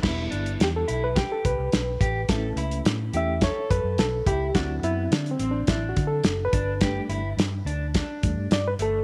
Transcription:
<<
  \new Staff \with { instrumentName = "Clean electric guitar" } { \time 4/4 \key e \minor \tempo 4 = 106 e'8 d'8 r8 e'8 g'4 r8 g'8 | a'8 e'8 r8 g'8 a'4 r8 e'8 | d'8 b8 r8 c'8 d'4 r8 d'8 | g'8 e'8 r8 d'8 d'4 r8 a8 | }
  \new Staff \with { instrumentName = "Reed electric piano" } { \time 4/4 \key e \minor r4 g'16 a'8 b'16 g'16 a'16 b'4.~ | b'4 r8 e''8 cis''8 b'8 a'8 g'8 | fis'8 e'8 \tuplet 3/2 { d'8 c'8 d'8 e'8 fis'8 a'8~ a'8 b'4~ } | b'16 r2 r8. d''16 b'16 a'8 | }
  \new Staff \with { instrumentName = "Reed electric piano" } { \time 4/4 \key e \minor <g b e'>4. r2 r8 | <a cis' e'>4. <a cis' e'>8 r2 | <fis c' e'>2.~ <fis c' e'>8 r8 | <g a d'>8 r2 <g a d'>8 r4 | }
  \new Staff \with { instrumentName = "Fingered electric bass" } { \clef bass \time 4/4 \key e \minor e,,8 g,,8 e,8 b,,8. r16 c,16 c,16 b,,8 a,,8 | a,,8 cis,8 a,8 e,8. r16 fis,16 fis,16 b,,8 cis,8 | d,8 fis,8 d8 a,,8 a,,8 d8 fis,,8 g,,8~ | g,,8 g,,8 g,8 d,8. r16 e,16 g,16 g,8 g,,8 | }
  \new DrumStaff \with { instrumentName = "Drums" } \drummode { \time 4/4 <cymc bd sn>8 hh16 hh16 <hh sn>8 hh8 <hh bd sn>8 <hh bd>8 <hh sn>8 <hh bd>8 | <hh bd sn>8 hh16 hh16 <hh sn>8 hh8 <hh bd sn>8 <hh bd>8 <hh sn>8 <hh bd>8 | <hh bd sn>8 hh8 <hh sn>16 hh16 hh8 <hh bd sn>8 <hh bd>8 <hh sn>8 <hh bd>8 | <hh bd sn>8 hh8 <hh sn>8 hh8 <hh bd sn>8 <hh bd>8 <hh sn>8 hh8 | }
>>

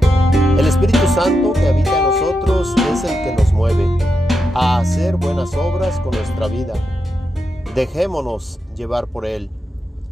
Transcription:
<<
  \new Staff \with { instrumentName = "Tine electric piano" } { \time 11/8 \key ees \major \tempo 4 = 98 r8 <c' d' g'>8 r4 <c' d' f'>8 r2 g''8 f''8 | r1 r4. | r1 r4. | }
  \new Staff \with { instrumentName = "Twelve-string acoustic guitar" } { \time 11/8 \key ees \major c'8 c'4 d'4 ees'8 g'4 f'4 ees'8 | r8 f'8 d'4 ees'4 f'8 d'4 c'4 | c'4 ees'8 f'4 g'4 ees'8 g'4 aes'8 | }
  \new Staff \with { instrumentName = "Picked electric bass" } { \clef bass \time 11/8 \key ees \major f,,2 r8 f,,8 r2 r8 | f,,2 f,4. f,,2 | f,,2 f,,8 f,,2 r4 | }
  \new DrumStaff \with { instrumentName = "Drums" } \drummode { \time 11/8 <hh bd>8 hh8 <hh sn>8 <hh sn>8 hh8 hh8 hh8 hh8 <hh bd>8 <hh sn>8 hh8 | <hh bd>8 hh8 hh8 <hh sn>8 hh8 hh8 hh8 hh8 <hh sn>8 <hh sn>8 hh8 | <hh bd>8 hh8 hh8 <hh ss>8 hh8 hh8 hh8 hh8 hh8 sn16 tommh16 toml16 tomfh16 | }
>>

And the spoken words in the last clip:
El Espíritu Santo que habita en nosotros es el que nos mueve a hacer buenas obras con nuestra vida. Dejémonos llevar por Él.